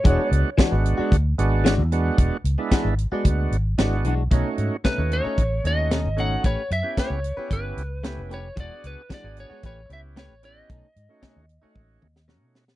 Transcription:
<<
  \new Staff \with { instrumentName = "Lead electric guitar" } { \time 4/4 \key b \dorian \tempo 4 = 113 cis''8 r2. r8 | r1 | r4 b'8 cis''4 dis''4 fis''8 | cis''8 e''8 cis''4 b'4. cis''8 |
d''8 b'8 d''8 cis''8 cis''8 e''8 cis''8 dis''8~ | dis''2. r4 | }
  \new Staff \with { instrumentName = "Tonewheel organ" } { \time 4/4 \key b \dorian <gis b d' fis'>8. r8 <gis b d' fis'>8. r8 <gis b d' fis'>8. r16 <gis b d' fis'>8~ | <gis b d' fis'>16 r8 <gis b d' e'>8. r16 <gis b d' fis'>8. r8 <gis b d' fis'>8. r16 | <a cis' dis' fis'>8. r8 <a cis' dis' fis'>8. r8 <a cis' dis' fis'>8. r16 <a cis' dis' fis'>8 | r8. <b cis' e' g'>8. r16 <b cis' e' g'>8. r8 <b cis' e' g'>8. r16 |
<b d' fis' gis'>8. r8 <b d' fis' gis'>8. r8 <b cis' e' g'>8. r16 <b cis' e' g'>8 | r8. <a cis' dis' fis'>8. r16 <a cis' dis' fis'>8. r8 <a cis' dis' fis'>8. r16 | }
  \new Staff \with { instrumentName = "Clean electric guitar" } { \time 4/4 \key b \dorian <e gis d' fis'>16 r8. <e gis d' fis'>16 r8 <gis d' fis'>16 r4 <e gis d' fis'>16 r8. | r4 <e gis d' fis'>16 r8 <gis d' fis'>16 r4 <e gis d' fis'>16 r16 <e gis d' fis'>16 r16 | <b, a cis' dis'>16 r8. <b, a cis' dis'>16 r8 <a cis' dis'>16 r4 <b, a cis' dis'>16 r16 <b, a cis' dis'>16 r16 | <a cis' g' b'>16 r8. <a cis' g' b'>16 r8 <cis' g' b'>16 r4 <a cis' g' b'>16 r16 <a cis' g' b'>16 r16 |
<e gis d' fis'>16 r8. <e gis d' fis'>16 r8 <gis d' fis'>16 <a cis' g' b'>16 r8. <a cis' g' b'>16 r8. | <b, a cis' dis'>16 r8. <b, a cis' dis'>16 r8 <a cis' dis'>16 r4 <b, a cis' dis'>16 r8. | }
  \new Staff \with { instrumentName = "Fingered electric bass" } { \clef bass \time 4/4 \key b \dorian e,,16 r16 cis,16 r8 gis,,8 r16 d,8 gis,,8. e,8. | e,,16 r16 cis,16 r8 gis,,8 r16 d,8 gis,,8 gis,,8 b,,8 | b,,16 r16 gis,16 r8 dis,8 r16 a,,8 dis,8. gis,,8. | a,,16 r16 fis,16 r8 cis,8 r16 g,,8 cis,8. f,,8. |
e,,16 r16 cis,16 r8 gis,,8 r16 a,,8 cis,8. a,,8. | b,,16 r16 gis,16 r8 dis,8 r16 a,,8 dis,8. b,8. | }
  \new DrumStaff \with { instrumentName = "Drums" } \drummode { \time 4/4 <hh bd>8 hh8 <hh bd sn>8 hh8 <hh bd>8 hh8 <hh sn>8 hh8 | <hh bd>8 hh8 <hh bd sn>8 hh8 <hh bd>8 hh8 <hh sn>8 hh8 | <hh bd>8 hh8 <hh bd sn>8 hh8 <hh bd>8 hh8 <hh sn>8 hh8 | <hh bd>8 hh8 <hh bd sn>8 hh8 <hh bd>8 hh8 <hh sn>8 hh8 |
<hh bd>8 hh8 <hh bd sn>8 hh8 <hh bd>8 hh8 <hh sn>8 hh8 | <hh bd>8 hh8 <hh bd sn>8 hh8 <bd tommh>8 toml16 sn16 sn8 sn16 sn16 | }
>>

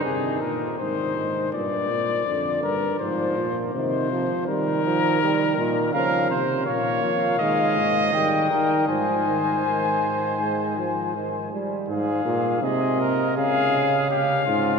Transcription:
<<
  \new Staff \with { instrumentName = "Trumpet" } { \time 4/4 \key aes \major \tempo 4 = 81 aes'8 bes'8 c''4 d''4. bes'8 | c''4 c''4 bes'2 | f''8 r8 f''2 g''4 | aes''2.~ aes''8 r8 |
f''4 ees''4 f''4 f''4 | }
  \new Staff \with { instrumentName = "Trumpet" } { \time 4/4 \key aes \major r1 | r1 | bes'8 c''8 des''4 ees''4. bes'8 | c''2.~ c''8 r8 |
aes'4 aes'8 bes'8 aes'4 g'8 f'8 | }
  \new Staff \with { instrumentName = "Trombone" } { \clef bass \time 4/4 \key aes \major ees4 ees4 bes,4 d4 | f4 ees8 f8 g8 f8 g8 ees8 | f8 r8 bes4 aes4 g4 | f8 ees8 ees4 aes8 f8 ees8 g8 |
r1 | }
  \new Staff \with { instrumentName = "Bass trombone" } { \clef bass \time 4/4 \key aes \major c8 bes,8 aes,8 aes,8 g,8 bes,8 f,8 g,8 | aes,8 bes,8 c4 ees4. bes,8 | des8 c8 bes,8 f8 ees8 aes,8 ees8 ees8 | aes,2.~ aes,8 r8 |
aes,8 bes,8 c4 des4. aes,8 | }
>>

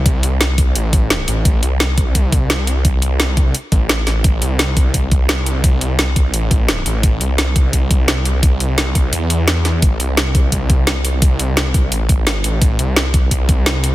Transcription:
<<
  \new Staff \with { instrumentName = "Detuned saw bass" } { \clef bass \time 4/4 \key a \minor \tempo 4 = 172 c,8 c,4. a,,4. a,,8 | a,,8 c,4. c,2~ | c,8 c,4. r8 a,,4 a,,8 | a,,8 c,4. c,2~ |
c,8 c,4. a,,4. a,,8 | a,,8 c,4. c,2~ | c,8 c,4. e,2 | a,,8 c,4. c,2~ |
c,8 c,4. a,,4. a,,8 | a,,8 c,4. c,2 | }
  \new DrumStaff \with { instrumentName = "Drums" } \drummode { \time 4/4 <hh bd>8 hh8 <hh sn>8 <hh bd>8 hh8 <hh bd>8 <hh sn>8 hh8 | <hh bd>8 hh8 <hh sn>8 <hh bd>8 <hh bd>8 <hh bd>8 <hh sn>8 hh8 | <hh bd>8 hh8 <hh sn>8 <hh bd>8 hh8 <hh bd>8 <hh sn>8 <hh sn>8 | <hh bd>8 hh8 <hh sn>8 <hh bd>8 <hh bd>8 <hh bd>8 <hh sn>8 hh8 |
<hh bd>8 hh8 <hh sn>8 <hh bd>8 hh8 <hh bd>8 <hh sn>8 hh8 | <hh bd>8 hh8 <hh sn>8 <hh bd>8 <hh bd>8 <hh bd>8 <hh sn>8 hh8 | <hh bd>8 hh8 <hh sn>8 <hh bd>8 hh8 hh8 <hh sn>8 <hh sn>8 | <hh bd>8 hh8 <hh sn>8 <hh bd>8 <hh bd>8 <hh bd>8 <hh sn>8 hh8 |
<hh bd>8 hh8 <hh sn>8 <hh bd>8 hh8 <hh bd>8 <hh sn>8 hh8 | <hh bd>8 hh8 <hh sn>8 <hh bd>8 <hh bd>8 <hh bd>8 <hh sn>8 hh8 | }
>>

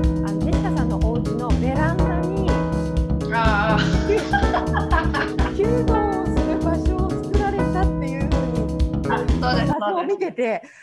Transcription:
<<
  \new Staff \with { instrumentName = "Reed electric piano" } { \time 4/4 \key cis \minor \tempo 4 = 123 <e cis' dis' b'>8 r8 <e cis' dis' b'>4. r4 <e cis' dis' b'>8 | <e cis' dis' ais' b'>4 <e cis' dis' b'>4. r4 <e cis' dis' gis'>8 | <fis b dis' a'>4 <fis b d' dis' a'>4. r4 <fis b dis' a'>8 | <fis b dis' gis' a'>4 <fis b dis' b'>4. r4 <e cis' dis' b'>8~ |
<e cis' dis' b'>8 r8 <e cis' dis' b'>4. r4 <e cis' dis' cis''>8 | }
  \new Staff \with { instrumentName = "Tonewheel organ" } { \time 4/4 \key cis \minor << { <cis e dis'>1~ | <cis e dis'>1 | <dis a fis'>1~ | <dis a fis'>2.~ <dis a fis'>8 <cis e dis'>8~ |
<cis e dis'>1 | } \\ { b1~ | b1 | b1~ | b1~ |
b1 | } >> }
  \new Staff \with { instrumentName = "Picked electric bass" } { \clef bass \time 4/4 \key cis \minor cis,8 r16 cis,16 r8 cis,8 r16 cis,16 cis8 e,8 bis,,8 | cis,8 r16 cis,16 r8 cis,8 r16 cis,16 cis8 cis,8 bis,,8 | cis,8 r16 cis,16 r8 dis,8 r16 cis,16 cis8 b,8 bis,,8 | cis,8 r16 cis,16 r8 dis,8 r16 cis,16 cis8 b,8 cis,8~ |
cis,8 r16 cis,16 r8 cis,8 r16 cis,16 cis8 e,8 bis,,8 | }
  \new DrumStaff \with { instrumentName = "Drums" } \drummode { \time 4/4 <hh bd>16 hh16 hh16 hh16 <bd sn>16 hh16 hh16 hh16 <hh bd>8 hh16 hh16 <bd sn>16 hh16 hho16 hh16 | <hh bd>8 hh16 hh16 <bd sn>8 hho16 hh16 <hh bd>8 hh16 hh16 <bd sn>8 hh16 hh16 | <hh bd>16 hh16 hh16 hh16 <bd sn>8 hh16 hh16 <hh bd>16 hh16 hh16 hh16 <bd sn>8 hho16 hh16 | <hh bd>8 hh16 hh16 <bd sn>8 hh16 hh16 <hh bd>16 hh16 hh16 hh16 <bd sn>16 hh16 hho16 hh16 |
<hh bd>8 hh16 hh16 <bd sn>8 hh16 hh16 <hh bd>8 hh16 hh16 <bd sn>16 hh16 hho16 hh16 | }
>>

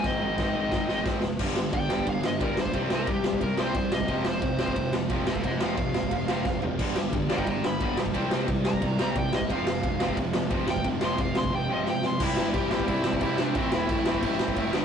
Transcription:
<<
  \new Staff \with { instrumentName = "Lead electric guitar" } { \time 4/4 \key c \major \tempo 4 = 178 ees''2. r4 | r4 g''4 f''8 ees''8 bes'8 c''8 | r8 bes'8 g'4 bes'8 c''4 ees''8~ | ees''8 c''4 c''4 r4 <a' f''>8 |
<c'' ees''>8 f''2. r8 | r4. <ees'' g''>8 <g'' bes''>8 b''4 r8 | r4. bes''4. g''8 ees''8 | f''2 r4. g''8 |
r8 c'''8 f''8 c'''8 g''8 ees''8 g''8 c'''8 | e'4 g'4 e'4 e'8 d'8 | c'8 e'2 r4. | }
  \new Staff \with { instrumentName = "Distorted electric guitar" } { \clef bass \time 4/4 \key c \major <aes, ees aes>4 <aes, ees aes>2~ <aes, ees aes>8 r8 | <g, d g>2.~ <g, d g>8 <g, d g>8 | <c g c'>2.~ <c g c'>8 <c g c'>8 | <f, c f>2.~ <f, c f>8 <f, c f>8 |
<f, c f>2.~ <f, c f>8 <f, c f>8 | <g, d g>2.~ <g, d g>8 <g, d g>8 | <c g c'>2.~ <c g c'>8 <c g c'>8 | <f, c f>2.~ <f, c f>8 <f, c f>8 |
<f, c f>2.~ <f, c f>8 <f, c f>8 | <c g c'>4. <c g c'>2~ <c g c'>8 | <a, e a>4. <a, e a>2 <g, d g>8 | }
  \new Staff \with { instrumentName = "Distorted electric guitar" } { \clef bass \time 4/4 \key c \major <aes, ees aes c' ees'>4 <aes, ees aes c' ees'>4. <aes, ees aes c' ees'>4 r8 | <g, d g>8 <g, d>8 <g, d>8 <g, d g>8 <g, d>8 <g, d>8 <g, d g>8 <g, d>8 | <c g c'>8 <c g c'>8 <c g>8 <c g>8 <c g>8 <c g c'>8 <c g>8 <c g>8 | <f, c f>8 <f, c>8 <f, c>8 <f, c f>8 <f, c>8 <f, c>8 <f, c f>8 <f, c>8 |
<f, c>8 <f, c f>8 <f, c>8 <f, c>8 <f, c>8 <f, c f>8 <f, c>8 <f, c>8 | <g, d g>8 <g, d>8 <g, d>8 <g, d g>8 <g, d>8 <g, d>8 <g, d g>8 <g, d>8 | <c g c'>8 <c g c'>8 <c g>8 <c g>8 <c g>8 <c g c'>8 <c g>8 <c g>8 | <f, c f>8 <f, c>8 <f, c>8 <f, c f>8 <f, c>8 <f, c>8 <f, c f>8 <f, c>8 |
<f, c>8 <f, c f>8 <f, c>8 <f, c>8 <f, c>8 <f, c f>8 <f, c>8 <f, c>8 | <c e g c' e'>4. <c e g c' e'>4. <c e g c' e'>4 | <a, e a c' e'>4. <a, e a c' e'>4. <a, e a c' e'>8 <g, d g b d'>8 | }
  \new Staff \with { instrumentName = "Picked electric bass" } { \clef bass \time 4/4 \key c \major aes,,8 aes,,8 aes,,8 aes,,8 aes,,8 aes,,8 aes,,8 f,,8 | g,,8 g,,8 g,,8 g,,8 g,,8 g,,8 g,,8 d,8 | c,8 c,8 c,8 c,8 c,8 c,8 c,8 c,8 | f,,8 f,,8 f,,8 f,,8 f,,8 f,,8 f,,8 f,,8 |
f,,8 f,,8 f,,8 f,,8 f,,8 f,,8 f,,8 f,,8 | g,,8 g,,8 g,,8 g,,8 g,,8 g,,8 g,,8 b,,8 | c,8 c,8 c,8 c,8 c,8 c,8 c,8 c,8 | f,,8 f,,8 f,,8 f,,8 f,,8 f,,8 f,,8 f,,8 |
f,,8 f,,8 f,,8 d,8 r2 | c,8 g,,8 c,8 a,,8 c,8 c,8 c4 | a,,8 e,,8 a,,8 g,,8 a,,8 a,,8 f,,8 g,,8 | }
  \new DrumStaff \with { instrumentName = "Drums" } \drummode { \time 4/4 <bd sn>4 <bd sn>4 <bd sn>8 sn8 <bd sn>8 sn8 | <cymc bd>8 sn8 <bd cymr>8 sn16 bd16 <bd cymr>8 sn8 <bd cymr>8 sn16 bd16 | <bd cymr>8 sn8 <bd cymr>8 sn16 bd16 <bd cymr>8 sn8 <bd cymr>8 sn16 bd16 | <bd cymr>8 sn8 <bd cymr>8 sn16 bd16 <bd cymr>8 sn8 <bd cymr>8 sn16 bd16 |
<bd cymr>8 sn8 <bd cymr>8 sn16 bd16 <bd cymr>8 sn8 <bd sn>8 tomfh8 | <cymc bd>8 sn8 <bd cymr>8 sn16 bd16 <bd cymr>8 sn8 <bd cymr>8 sn16 bd16 | <bd cymr>8 sn8 <bd cymr>8 sn16 bd16 <bd cymr>8 sn8 <bd cymr>8 sn16 bd16 | <bd cymr>8 sn8 <bd cymr>8 sn16 bd16 <bd cymr>8 sn8 <bd cymr>8 sn16 bd16 |
<bd cymr>8 sn8 <bd cymr>8 sn16 bd16 r4 sn8 sn8 | <cymc bd>8 sn8 <cymc bd>8 sn16 bd16 <cymc bd>8 sn16 bd16 <cymc bd>8 sn8 | <cymc bd>8 sn8 <cymc bd>8 sn16 bd16 <cymc bd>8 sn16 bd16 <cymc bd>8 sn8 | }
>>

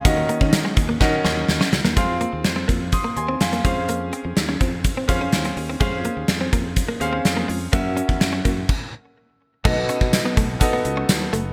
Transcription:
<<
  \new Staff \with { instrumentName = "Grand piano" } { \time 4/4 \key des \major \tempo 4 = 125 << { <f'' aes''>8 r2. r8 | r2 <c''' ees'''>8 <aes'' c'''>8 <f'' aes''>4 | r1 | r1 |
r1 | \key b \mixolydian r1 | } \\ { <des' ges' bes' ees''>4~ <des' ges' bes' ees''>16 r8. <des' ges' bes' ees''>4~ <des' ges' bes' ees''>16 r8. | <c' f' aes' f''>4~ <c' f' aes' f''>16 r2 r16 <des' aes' c'' f''>8~ | <des' aes' c'' f''>4 r4. <des' aes' c'' f''>4 r8 | <des' aes' c'' f''>4~ <des' aes' c'' f''>16 r4 r16 <des' aes' c'' f''>4 r8 |
<des' ges' bes' fes''>4~ <des' ges' bes' fes''>16 r2 r8. | <b dis' fis' a' dis''>4~ <b dis' fis' a' dis''>16 r8. <b dis' fis' a' dis''>4~ <b dis' fis' a' dis''>16 r8. | } >> }
  \new Staff \with { instrumentName = "Grand piano" } { \clef bass \time 4/4 \key des \major ees4. r2 r8 | r1 | r1 | r1 |
r1 | \key b \mixolydian b,4. r2 r8 | }
  \new Staff \with { instrumentName = "Clean electric guitar" } { \time 4/4 \key des \major r8 bes16 des'16 r16 aes16 r16 bes16 r8 des'16 r8 des'16 r16 bes16 | aes16 r16 bes16 r8 c'16 bes16 r8 bes16 r16 c'16 r16 bes16 aes16 r16 | bes16 r16 c'16 r8 des'16 c'16 r8 c'16 r16 des'16 r16 c'16 r16 c'16 | aes16 r16 bes16 r8 c'16 bes16 r8 bes16 r16 c'16 r16 bes16 aes16 r16 |
bes16 r16 des'16 r8 des'16 bes16 r2 r16 | \key b \mixolydian a16 r16 cis'16 r8 b16 a16 r8 b16 r16 cis'16 r8 a16 r16 | }
  \new Staff \with { instrumentName = "Fretless electric bass" } { \clef bass \time 4/4 \key des \major ees,8 r16 ees8 r16 ees,8 ees8 ees,8 ees,16 r16 des,16 ees,16 | f,8. ees,16 f,8 f,8. r16 ees,8 f,8 f,8~ | f,8. f,16 ees,8 f,8. r16 f,8 ees,8 ees,8 | f,8. ees,16 f,8 f,8. r16 ees,8 f,8 f,8 |
ges,8. fes,16 ges,8 ges,8 r2 | \key b \mixolydian b,,8 r16 b,8 r16 b,,8 r8 cis,8 dis,8 fis,,8 | }
  \new DrumStaff \with { instrumentName = "Drums" } \drummode { \time 4/4 <hh bd>8 hh16 bd16 <hh sn tamb>8 <hh bd>8 <bd sn>8 sn8 sn16 sn16 sn16 sn16 | <hh bd>8 hh8 <hh sn>8 <hh bd>8 <hh bd>8 hh8 <hh sn>16 hh16 <hh bd>8 | hh8 hh8 <hh sn>8 <hh bd>8 <hh bd>8 <hh bd>8 <hh sn>16 hh16 hho8 | <hh bd>8 hh8 <hh sn>8 <hh bd>8 <hh bd>8 hh8 <hh sn>8 hho8 |
<hh bd>8 hh16 bd16 <hh sn>8 <hh bd>8 <cymc bd>4 r4 | <cymc bd>8 hh16 bd16 <hh sn tamb>8 <hh bd>8 <hh bd>8 hh8 <hh sn tamb>8 hh8 | }
>>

